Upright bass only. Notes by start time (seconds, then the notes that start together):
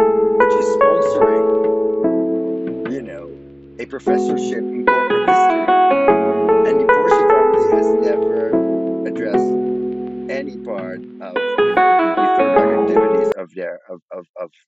Already playing: F#1
1.05 G#1
1.64 A1
2.04 D2
2.67 B1
2.85 C#2
4.29 B1
5.10 B1
5.91 E1
6.10 F#1
7.53 G#1
8.13 A1
8.53 D2
9.16 B1
9.34 C#2
10.78 B1
11.59 B1
12.40 E1
12.58 F#1